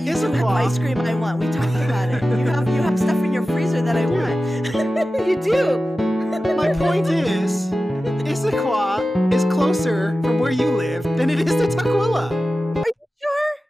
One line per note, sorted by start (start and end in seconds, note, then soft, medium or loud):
0.00 0.29 E3 medium
0.14 0.42 G#3 medium
0.14 0.42 B3 medium
0.14 0.42 D#4 medium
0.33 0.93 B2 medium
0.49 0.91 G#3 medium
0.49 0.91 B3 medium
0.49 0.91 D#4 medium
0.95 1.55 E3 medium
0.95 1.25 G#3 medium
0.95 1.25 B3 medium
0.95 1.25 D#4 medium
1.41 1.68 G#3 medium
1.41 1.68 B3 medium
1.41 1.69 D#4 medium
1.58 2.18 B2 medium
1.74 2.17 G#3 medium
1.74 2.17 B3 medium
1.74 2.17 D#4 medium
2.21 2.81 B2 medium
2.21 2.64 A3 medium
2.21 2.64 D4 medium
2.21 2.64 F#4 medium
2.66 2.94 A3 medium
2.66 2.94 D4 medium
2.66 2.95 F#4 medium
2.85 3.45 F#3 medium
3.01 3.43 A3 medium
3.01 3.43 D4 medium
3.01 3.43 F#4 medium
3.48 4.08 E3 medium
3.48 3.90 B3 medium
3.48 3.90 D4 medium
3.48 3.90 G#4 medium
3.93 4.20 B3 medium
3.93 4.21 D4 medium
3.93 4.21 G#4 medium
4.11 4.70 B2 medium
4.28 4.69 B3 medium
4.28 4.69 D4 medium
4.28 4.70 G#4 medium
4.74 5.33 A3 medium
4.74 5.03 E4 medium
4.74 5.03 F#4 medium
4.74 5.04 C#5 medium
5.18 5.46 E4 medium
5.18 5.46 F#4 medium
5.18 5.46 C#5 medium
5.37 5.96 E3 medium
5.52 5.94 E4 medium
5.52 5.95 F#4 medium
5.52 5.95 C#5 medium
5.99 6.59 A3 medium
5.99 6.41 E4 medium
5.99 6.42 F#4 soft
5.99 6.42 C#5 medium
6.44 6.72 E4 medium
6.44 6.72 F#4 medium
6.44 6.72 C#5 medium
6.62 7.22 E3 medium
6.80 7.21 E4 medium
6.80 7.22 F#4 medium
6.80 7.22 C#5 medium
7.26 7.86 F#3 medium
7.26 7.56 A3 medium
7.26 7.56 E4 medium
7.26 7.56 G#4 medium
7.72 7.99 A3 medium
7.72 7.99 E4 medium
7.72 7.99 G#4 medium
7.89 8.49 C#3 medium
8.06 8.48 A3 medium
8.06 8.48 E4 medium
8.06 8.48 G#4 medium
8.52 9.12 B3 medium
8.52 8.94 D#4 medium
8.52 8.94 A4 medium
8.52 8.95 C5 medium
8.97 9.25 D#4 medium
8.97 9.25 A4 medium
8.97 9.25 C5 medium
9.15 9.75 F#3 medium
9.31 9.57 D#4 medium
9.31 9.58 A4 medium
9.31 9.58 C5 medium
9.60 10.19 D#4 medium
9.60 10.19 G#4 medium
9.60 10.20 B4 medium
9.79 10.38 E3 medium
10.24 10.51 D#4 medium
10.24 10.51 G#4 medium
10.24 10.51 B4 medium
10.42 11.02 B2 medium
10.59 11.00 D#4 medium
10.59 11.00 G#4 medium
10.59 11.00 B4 medium
11.04 11.64 E3 medium
11.04 11.46 D#4 medium
11.04 11.47 G#4 medium
11.04 11.47 B4 medium
11.49 11.77 D#4 medium
11.49 11.77 G#4 medium
11.49 11.77 B4 medium
11.68 12.27 B2 medium
11.85 12.26 D#4 medium
11.85 12.26 G#4 medium
11.85 12.27 B4 medium
12.30 12.83 E3 medium
12.30 12.73 D4 medium
12.30 12.73 G#4 medium
12.30 12.73 C5 medium
12.75 12.83 D4 medium
12.75 12.83 G#4 medium
12.75 12.83 C5 medium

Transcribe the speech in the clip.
You do have ice cream I want. We talked about it. You have you have stuff in your freezer that I I, want. you do. My point is, Issaquah is closer from where you live than it is to Tukwila. Are you sure.